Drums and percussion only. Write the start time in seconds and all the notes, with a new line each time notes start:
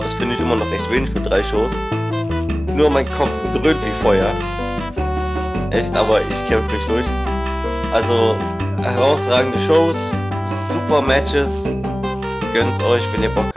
0.01 high conga, high timbale, maracas
0.20 high conga, high timbale, short guiro, claves, maracas
0.39 short guiro, maracas
0.58 high conga, high timbale, long guiro, claves, maracas
0.78 high conga, maracas
0.97 high conga, high timbale, short guiro, maracas
1.16 high conga, high timbale, short guiro, maracas
1.34 high conga, high timbale, long guiro, claves, maracas
1.53 high conga, maracas
1.72 high conga, high timbale, short guiro, maracas
1.92 high conga, high timbale, short guiro, claves, maracas
2.11 high conga, long guiro, maracas
2.30 high conga, high timbale, maracas
2.49 high conga, high timbale, low timbale, short guiro, claves, maracas
2.68 high conga, short guiro, maracas
2.87 high conga, long guiro, maracas
3.06 high conga, high timbale, maracas
3.25 high conga, high timbale, short guiro, claves, maracas
3.44 short guiro, maracas
3.63 high conga, high timbale, long guiro, claves, maracas
3.83 high conga, maracas
4.01 high conga, high timbale, low timbale, short guiro, maracas
4.20 high conga, high timbale, short guiro, maracas
4.40 high conga, high timbale, long guiro, claves, maracas
4.60 high conga, maracas
4.77 high conga, high timbale, short guiro, maracas
4.97 high conga, high timbale, short guiro, claves, maracas
5.16 high conga, high timbale, long guiro, maracas
5.36 high conga, high timbale, maracas
5.55 high conga, low timbale, short guiro, claves, maracas
5.73 high conga, low timbale, short guiro, maracas
5.92 high conga, long guiro, maracas
6.11 high conga, high timbale, maracas
6.30 high conga, high timbale, short guiro, claves, maracas
6.50 short guiro, maracas
6.69 high conga, high timbale, long guiro, claves, maracas
6.88 high conga, maracas
7.07 high conga, high timbale, short guiro, maracas
7.26 high conga, high timbale, short guiro, maracas
7.45 high conga, high timbale, long guiro, claves, maracas
7.65 high conga, maracas
7.83 high conga, high timbale, short guiro, maracas
8.03 high conga, high timbale, short guiro, claves, maracas
8.21 high conga, long guiro, maracas
8.41 high conga, high timbale, maracas
8.59 high conga, high timbale, short guiro, claves, maracas
8.79 high conga, short guiro, maracas
8.98 high conga, long guiro, maracas
9.17 high conga, high timbale, maracas
9.36 high conga, high timbale, short guiro, claves, maracas
9.54 short guiro, maracas
9.74 high conga, high timbale, long guiro, claves, maracas
9.94 high conga, maracas
10.13 high conga, high timbale, short guiro, maracas
10.31 high conga, high timbale, short guiro, maracas
10.50 high conga, high timbale, long guiro, claves, maracas
10.70 high conga, high timbale, maracas
10.88 high conga, low timbale, short guiro, maracas
11.07 high conga, low timbale, short guiro, claves, maracas
11.26 high conga, long guiro, maracas
11.46 high conga, maracas
11.65 high conga, low timbale, short guiro, claves, maracas
11.84 high conga, low timbale, short guiro, maracas
12.03 high conga, long guiro, maracas
12.22 high conga, high timbale, maracas
12.41 high conga, high timbale, short guiro, claves, maracas
12.60 short guiro, maracas
12.79 high conga, high timbale, long guiro, claves, maracas
12.99 high conga, maracas
13.17 high conga, high timbale, low timbale, short guiro, maracas
13.35 high conga, high timbale, short guiro, maracas